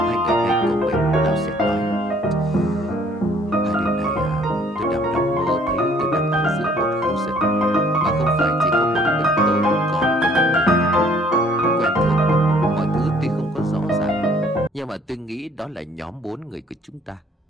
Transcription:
Already playing: A3 D#4 F4 F5 A5 C6
0.28 A#2 D5 F5 A#5
0.49 G5
0.60 G#3 D4 F4 G#4
0.81 C5
0.93 D#2 E4 G4 A#4
1.13 G4 A#4 C#5
1.25 G3 A#3 E4
1.59 G#2 G#4 C5 F5
1.90 G#3 C4 D#4
2.10 D#5
2.23 D#2 G3 G4 A#4 D#5
2.54 F2 G#3
2.88 G2 A#3
3.21 F2 G#3
3.52 G#2 C4 D#5 D#6
3.74 F5 F6
3.85 G#3 C4 D#4 D#5 D#6
4.04 C#5 C#6
4.16 D#2 C5 C6
4.43 A#4 A#5
4.49 G#3 C4 D#4
4.76 C6
4.82 A#2 C#4 C#5 C#6
5.04 A#4 A#5
5.14 C#3 F4 C#5 C#6
5.37 C6
5.42 A#5
5.47 C3 D#4 C5 C6
5.67 C#5 C#6
5.78 C#3 F4 D#5 D#6
5.99 C#5 C#6
6.12 D#3 G4 D#5 D#6
6.33 G5 G6
6.44 G3 C#4 D#4 F5 F6
6.64 D#5 D#6
6.76 A#2 C#5 C#6
7.02 C5 C6
7.09 G3 C#4 D#4
7.36 C#6
7.41 G#2 C4 D#5 D#6
7.61 C5 C6
7.74 D#3 C4 D#4 D#5 D#6
7.95 C#6
8.01 C6
8.06 D#2 C#5 C#6
8.27 D#5 D#6
8.39 D#3 C4 D#4 F5 F6
8.60 D#5 D#6
8.72 A#2 F5 F6
8.95 G5 G6
9.05 D#3 C#4 D#4 F5 F6
9.24 D#5 D#6
9.37 G#2 C4 C#5 C#6
9.63 C5 G#5 C6
9.71 D#3 C4 D#4
10.02 C3 E4 G5 G6
10.22 G#5 G#6
10.35 E3 A#3 C4 G5 G6
10.54 F5 F6
10.67 F2 A3 D#5 D#6
10.93 C5 A5 C6
10.98 F3 A3 D#4
11.31 A#2 C#4 C#5 C#6
11.59 F3 D#6
11.63 A#3 C#4 C#5 C#6
11.84 F5 F6
11.95 D#2 D#3 G#3 D#4 C5 C6
12.18 D#5 D#6
12.28 D#2 D#3 G3 D#4 C5 C6
12.49 A#4 A#5
12.62 G#1 G#2 G#4 D#5 G#5
12.94 D#1 D#2
13.25 D#3 G#3 C4
13.57 G#1 G#2
13.89 G#2 C4 D#5
14.09 F5
14.23 D#3 G#3 C4 D#5
14.43 C#5
14.55 D#2 C5

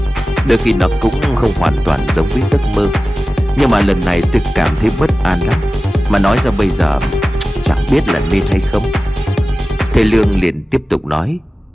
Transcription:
0.05 G1 G5
0.16 G1 G5, clap, open hi-hat
0.27 G1 G4, closed hi-hat
0.38 kick, clap, closed hi-hat
0.48 F1 G4, closed hi-hat
0.59 F1 G#4, open hi-hat
0.70 F1 F4, closed hi-hat
0.80 A#4, kick, closed hi-hat
0.91 G1 G5, closed hi-hat
1.02 G1 G5, open hi-hat
1.13 G1 G4, closed hi-hat
1.23 G#5, kick, clap, closed hi-hat
1.34 G1 F4
1.45 G1 G4, open hi-hat
1.55 G1 G4, closed hi-hat
1.66 G4, kick, closed hi-hat
1.77 G1 G5
1.88 G1 G5, open hi-hat
1.98 G1 G4, closed hi-hat
2.09 G4, kick, clap, closed hi-hat
2.20 G1 G4, closed hi-hat
2.30 G1 G#4, open hi-hat
2.41 G2 F4, closed hi-hat
2.52 G#4, kick, closed hi-hat
2.63 G1 G5, closed hi-hat
2.73 G1 G5, open hi-hat
2.84 G1 G4, closed hi-hat
2.95 G4, kick, clap, closed hi-hat
3.05 G#1 G#4
3.16 G1 G4, open hi-hat
3.27 G1 G4, closed hi-hat
3.38 G4, kick, closed hi-hat
3.48 G1 G5
3.59 G1 G5, clap, open hi-hat
3.70 G1 G4, closed hi-hat
3.80 G4, kick, clap, closed hi-hat
3.91 F1 G4, closed hi-hat
4.02 F1 G#4, open hi-hat
4.13 F1 F4, closed hi-hat
4.23 G#4, kick, closed hi-hat
4.34 G1 G5, closed hi-hat
4.45 G1 G5, open hi-hat
4.55 G1 G4, closed hi-hat
4.66 kick, clap, closed hi-hat
4.77 F1 G#4
4.88 F1 G4, open hi-hat
4.98 F1 G4, closed hi-hat
5.09 G4, kick, closed hi-hat
5.20 G1 G5
5.30 G1 G5, open hi-hat
5.41 G1 G4, closed hi-hat
5.52 G4, kick, clap, closed hi-hat
5.63 G1 G4, closed hi-hat
5.73 G1 G#4, open hi-hat
5.84 G2 F4, closed hi-hat
5.95 G#4, kick, closed hi-hat
6.05 G1 G5, closed hi-hat
6.16 G1 G5, open hi-hat
6.27 G1 G4, closed hi-hat
6.38 kick, clap, closed hi-hat
6.48 G#1 G#4
6.59 G1 G4, open hi-hat
6.70 G1 G4, closed hi-hat
6.80 G4, kick, closed hi-hat
6.91 G1 G5, closed hi-hat
7.02 G1 G5, clap, open hi-hat
7.12 G1 G4, closed hi-hat
7.23 G4, kick, clap, closed hi-hat
7.34 F1 G4, closed hi-hat
7.45 F1 G#4, open hi-hat
7.55 F1 F4, closed hi-hat
7.66 G#4, kick, closed hi-hat
7.77 G1 G5, closed hi-hat
7.88 G1 G5, open hi-hat
7.98 G1 G4, closed hi-hat
8.09 G#4, clap, closed hi-hat
8.20 G1 G#4, closed hi-hat
8.30 G1 G#4, closed hi-hat, open hi-hat
8.36 closed hi-hat
8.41 G1 G4, closed hi-hat
8.46 closed hi-hat
8.52 G4, kick, closed hi-hat
8.63 G1 G5
8.73 G1 G5, open hi-hat
8.84 G1 G4, closed hi-hat
8.95 G4, kick, clap, closed hi-hat
9.05 G1 G4, closed hi-hat
9.16 G1 G#4, open hi-hat
9.27 G2 F4, closed hi-hat
9.37 G#4, kick, closed hi-hat
9.48 G1 G5, closed hi-hat
9.59 G1 G4, open hi-hat
9.70 G1 G4, closed hi-hat
9.80 G4, kick, clap, closed hi-hat
9.91 G#1 G#4
10.02 G1 G4, open hi-hat
10.12 G1 G4, closed hi-hat
10.23 G4, kick, closed hi-hat
10.34 G1 G5

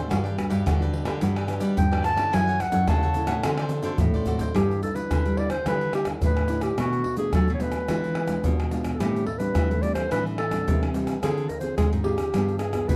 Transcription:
0.09 G2 G3 D4 F#4 G4 B4 D5, pandeiro, tamborim, shaker, surdo
0.24 G4 B4 D5, pandeiro, shaker
0.37 D4 F#4 B4, muted cavaquinho stroke, pandeiro, tamborim, shaker, surdo
0.50 G2 G4 B4 D5, pandeiro, shaker, surdo
0.66 D3 F#4 G4 B4 D5, pandeiro, tamborim, shaker, surdo
0.80 D4 F#4 G4 B4 D5, pandeiro, shaker
0.93 pandeiro
1.05 D3 D4 F#4 G4 B4 D5, pandeiro, tamborim, shaker, surdo
1.21 G2 G3 D4 F#4 G4 B4 D5, pandeiro, shaker, surdo
1.36 G4 B4 D5, pandeiro, tamborim, shaker
1.48 D4 F#4 B4, pandeiro, tamborim, shaker
1.60 G3 G4 B4 D5, pandeiro, shaker
1.77 G2 D3 G5, muted cavaquinho stroke, pandeiro, shaker, surdo
1.92 D4 F#4 G4 B4 D5, pandeiro, tamborim, shaker
2.02 F#4 G4 B4 D5 A5, pandeiro, tamborim, shaker
2.16 C#4 E4 G4 A4 B4 D5, pandeiro, tamborim, shaker, surdo
2.31 F#2 F#3 E4 A4 C#5 F#5 G#5, pandeiro, tamborim, shaker, surdo
2.47 A4 C#5 F#5, pandeiro, shaker
2.59 F#5, muted cavaquinho stroke, pandeiro, tamborim, shaker, surdo
2.72 F#2 C#4 E4 A4 C#5 F#5, pandeiro, shaker, surdo
2.88 C#3 E4 A4 C#5 F#5 A5, pandeiro, tamborim, shaker, surdo
3.03 A4 C#5 F#5, pandeiro, shaker
3.14 C#4 E4 A4, pandeiro, shaker
3.27 A2 A4 C#5 F#5, pandeiro, tamborim, shaker, surdo
3.43 D3 C4 F#4 A4 C5 D5, pandeiro, tamborim, shaker, surdo
3.58 A4 C5 D5, pandeiro, tamborim, shaker
3.69 pandeiro, shaker
3.83 D3 C4 F#4 A4 C5 D5, pandeiro, shaker
3.98 A2, muted cavaquinho stroke, surdo, pandeiro, shaker
4.14 A4 C5 D5, pandeiro, shaker, surdo
4.26 C4 F#4 A4 C5 D5, pandeiro, shaker, surdo
4.39 A4 C5 D5, pandeiro, shaker, surdo
4.54 G2 G3 D4 E4 G4 B4, pandeiro, tamborim, shaker, surdo
4.71 pandeiro, shaker
4.83 A4, pandeiro, shaker, surdo
4.94 D4 E4 B4, pandeiro, shaker
5.11 D3, pandeiro, tamborim, shaker, surdo
5.25 G3, pandeiro, shaker
5.37 D4 E4 B4 D5, pandeiro, surdo
5.50 C5, pandeiro, tamborim, shaker, surdo
5.66 D3 G3 D4 E4 B4, pandeiro, tamborim, shaker, surdo
5.81 pandeiro, shaker
5.93 G4, pandeiro, tamborim, shaker
6.05 D4 E4 B4, pandeiro, tamborim, shaker, surdo
6.22 A2 D3 B4, pandeiro, shaker, surdo
6.37 pandeiro, tamborim, shaker
6.48 D4 E4 B4, pandeiro, shaker
6.61 G4, pandeiro, tamborim, shaker, surdo
6.78 B2 A3 D4 F#4, pandeiro, tamborim, shaker, surdo
6.93 pandeiro, shaker
7.04 pandeiro, surdo
7.17 A3 D4 F#4 G#4, pandeiro, shaker
7.33 F#3 A4, pandeiro, tamborim, shaker, surdo
7.47 B2, pandeiro, shaker
7.54 C#5
7.60 A3 D4 F#4 B4, pandeiro, shaker, surdo
7.72 pandeiro, tamborim, shaker, surdo
7.88 E3 G#3 D4 F4, pandeiro, tamborim, shaker, surdo
8.04 pandeiro, shaker
8.15 pandeiro, tamborim
8.28 G#3 D4 F4, pandeiro, tamborim, shaker, surdo
8.44 B2, pandeiro, shaker, surdo
8.60 pandeiro, tamborim, shaker
8.71 G#3 D4 F4, pandeiro, shaker
8.84 pandeiro, tamborim, shaker, surdo
8.94 A4
8.99 A2 G3 C4 D4 G4, pandeiro, tamborim, shaker, surdo
9.16 pandeiro, shaker
9.26 A4, pandeiro, surdo
9.38 G3 C4 D4 B4, pandeiro, shaker
9.55 E3, pandeiro, tamborim, shaker, surdo
9.71 A3, pandeiro, shaker
9.82 G3 C4 D4 D5, pandeiro, shaker, surdo
9.94 C5, pandeiro, tamborim, shaker, surdo
10.11 A2 E3 G3 C4 D4 B4, pandeiro, tamborim, shaker, surdo
10.26 pandeiro, shaker
10.38 A4, pandeiro, tamborim
10.51 G3 C4 D4, pandeiro, tamborim, shaker, surdo
10.67 C3 E3, pandeiro, shaker, surdo
10.83 pandeiro, tamborim, shaker
10.94 G3 C4 D4, pandeiro, shaker
11.07 pandeiro, tamborim, shaker, surdo
11.22 D3 C4 F4 G#4, pandeiro, tamborim, shaker, surdo
11.37 pandeiro, shaker
11.48 A#4, pandeiro, shaker, surdo
11.60 C4 F4 G#4 C5, pandeiro, shaker
11.77 D3 G#3 G#4, pandeiro, tamborim, shaker, surdo
11.93 G#2, pandeiro, shaker
12.04 C4 F4 G4 G#4, pandeiro
12.18 pandeiro, tamborim, shaker, surdo
12.34 G2 G3 B3 F4 G#4, pandeiro, tamborim, shaker, surdo
12.48 pandeiro, shaker
12.58 G#4, pandeiro, tamborim, shaker
12.73 B3 F4 G#4, pandeiro, tamborim, shaker, surdo
12.88 B2 D3 B4, pandeiro, shaker, surdo

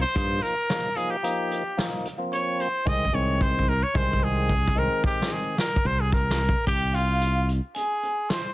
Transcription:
0.01 C5
0.15 G2 F3 A#3 D#4, kick, closed hi-hat
0.42 A#4, closed hi-hat
0.69 F3 A#3 D#4, snare, closed hi-hat
0.96 F3 A#3 D#4 G#4, closed hi-hat
1.10 G4
1.23 F3 A#3 D#4, closed hi-hat
1.51 closed hi-hat
1.77 F3 A#3 D#4, snare, closed hi-hat
2.05 closed hi-hat
2.18 F3 A#3 C4
2.33 C#5, closed hi-hat
2.60 C5, closed hi-hat
2.85 C2 D#3 G#3 C4 D#5, kick
3.05 kick
3.12 C2 D#3 G#3 C4 C#5
3.41 C5, kick
3.59 kick
3.69 A#4
3.83 C#5
3.94 C2 D#3 G#3 C4 C5, kick
4.13 kick
4.23 G#4
4.49 kick
4.68 kick
4.75 D#3 G#3 C4 A#4
5.04 G4, kick
5.22 snare
5.32 G#4
5.58 A#4, snare
5.76 kick
5.85 C2 C5
6.00 G#4
6.12 A#4, kick
6.31 snare
6.49 kick
6.67 C2 G4 G5, kick, closed hi-hat
6.93 F4 F5, closed hi-hat
7.21 closed hi-hat
7.49 closed hi-hat
7.75 G#4 G#5, closed hi-hat
8.03 closed hi-hat
8.29 C5 C6, snare, closed hi-hat

